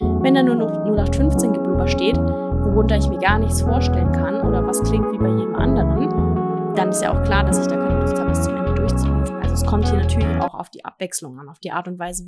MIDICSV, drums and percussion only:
0, 0, Header, 1, 2, 480
1, 0, Start_track
1, 0, Key_signature, 4, "major"
1, 0, Tempo, 769231
1, 849, Time_signature, 4, 2, 24, 8
1, 6538, End_track
2, 0, Start_track
2, 0, Title_t, "Drums"
2, 16, Note_on_c, 9, 42, 36
2, 78, Note_off_c, 9, 42, 0
2, 126, Note_on_c, 9, 42, 80
2, 188, Note_off_c, 9, 42, 0
2, 256, Note_on_c, 9, 42, 35
2, 319, Note_off_c, 9, 42, 0
2, 367, Note_on_c, 9, 42, 58
2, 430, Note_off_c, 9, 42, 0
2, 496, Note_on_c, 9, 42, 34
2, 559, Note_off_c, 9, 42, 0
2, 606, Note_on_c, 9, 42, 83
2, 669, Note_off_c, 9, 42, 0
2, 737, Note_on_c, 9, 42, 36
2, 799, Note_off_c, 9, 42, 0
2, 847, Note_on_c, 9, 42, 59
2, 909, Note_off_c, 9, 42, 0
2, 976, Note_on_c, 9, 42, 35
2, 1039, Note_off_c, 9, 42, 0
2, 1086, Note_on_c, 9, 42, 79
2, 1149, Note_off_c, 9, 42, 0
2, 1217, Note_on_c, 9, 42, 35
2, 1280, Note_off_c, 9, 42, 0
2, 1328, Note_on_c, 9, 42, 54
2, 1391, Note_off_c, 9, 42, 0
2, 1459, Note_on_c, 9, 42, 35
2, 1521, Note_off_c, 9, 42, 0
2, 1569, Note_on_c, 9, 42, 77
2, 1632, Note_off_c, 9, 42, 0
2, 1699, Note_on_c, 9, 42, 34
2, 1761, Note_off_c, 9, 42, 0
2, 1810, Note_on_c, 9, 42, 56
2, 1872, Note_off_c, 9, 42, 0
2, 1939, Note_on_c, 9, 42, 35
2, 2001, Note_off_c, 9, 42, 0
2, 2049, Note_on_c, 9, 42, 82
2, 2111, Note_off_c, 9, 42, 0
2, 2178, Note_on_c, 9, 42, 34
2, 2240, Note_off_c, 9, 42, 0
2, 2289, Note_on_c, 9, 42, 57
2, 2351, Note_off_c, 9, 42, 0
2, 2419, Note_on_c, 9, 42, 33
2, 2481, Note_off_c, 9, 42, 0
2, 2529, Note_on_c, 9, 42, 80
2, 2592, Note_off_c, 9, 42, 0
2, 2657, Note_on_c, 9, 42, 35
2, 2719, Note_off_c, 9, 42, 0
2, 2768, Note_on_c, 9, 42, 57
2, 2831, Note_off_c, 9, 42, 0
2, 2897, Note_on_c, 9, 42, 32
2, 2959, Note_off_c, 9, 42, 0
2, 3007, Note_on_c, 9, 42, 78
2, 3069, Note_off_c, 9, 42, 0
2, 3138, Note_on_c, 9, 42, 34
2, 3200, Note_off_c, 9, 42, 0
2, 3248, Note_on_c, 9, 42, 56
2, 3311, Note_off_c, 9, 42, 0
2, 3377, Note_on_c, 9, 42, 35
2, 3440, Note_off_c, 9, 42, 0
2, 3487, Note_on_c, 9, 42, 76
2, 3550, Note_off_c, 9, 42, 0
2, 3619, Note_on_c, 9, 42, 32
2, 3681, Note_off_c, 9, 42, 0
2, 3729, Note_on_c, 9, 42, 57
2, 3791, Note_off_c, 9, 42, 0
2, 3859, Note_on_c, 9, 42, 34
2, 3922, Note_off_c, 9, 42, 0
2, 3971, Note_on_c, 9, 42, 79
2, 4033, Note_off_c, 9, 42, 0
2, 4101, Note_on_c, 9, 42, 33
2, 4163, Note_off_c, 9, 42, 0
2, 4211, Note_on_c, 9, 42, 55
2, 4273, Note_off_c, 9, 42, 0
2, 4339, Note_on_c, 9, 42, 34
2, 4402, Note_off_c, 9, 42, 0
2, 4450, Note_on_c, 9, 42, 80
2, 4513, Note_off_c, 9, 42, 0
2, 4578, Note_on_c, 9, 42, 34
2, 4640, Note_off_c, 9, 42, 0
2, 4689, Note_on_c, 9, 42, 56
2, 4752, Note_off_c, 9, 42, 0
2, 4818, Note_on_c, 9, 42, 34
2, 4881, Note_off_c, 9, 42, 0
2, 4929, Note_on_c, 9, 42, 81
2, 4991, Note_off_c, 9, 42, 0
2, 5060, Note_on_c, 9, 42, 33
2, 5123, Note_off_c, 9, 42, 0
2, 5169, Note_on_c, 9, 42, 54
2, 5231, Note_off_c, 9, 42, 0
2, 5299, Note_on_c, 9, 42, 35
2, 5361, Note_off_c, 9, 42, 0
2, 5410, Note_on_c, 9, 42, 77
2, 5472, Note_off_c, 9, 42, 0
2, 5541, Note_on_c, 9, 42, 33
2, 5603, Note_off_c, 9, 42, 0
2, 5650, Note_on_c, 9, 42, 56
2, 5712, Note_off_c, 9, 42, 0
2, 5779, Note_on_c, 9, 42, 34
2, 5841, Note_off_c, 9, 42, 0
2, 5889, Note_on_c, 9, 42, 77
2, 5952, Note_off_c, 9, 42, 0
2, 6018, Note_on_c, 9, 42, 32
2, 6081, Note_off_c, 9, 42, 0
2, 6130, Note_on_c, 9, 42, 56
2, 6192, Note_off_c, 9, 42, 0
2, 6259, Note_on_c, 9, 42, 31
2, 6322, Note_off_c, 9, 42, 0
2, 6369, Note_on_c, 9, 42, 80
2, 6432, Note_off_c, 9, 42, 0
2, 6499, Note_on_c, 9, 42, 35
2, 6538, Note_off_c, 9, 42, 0
2, 6538, End_track
0, 0, End_of_file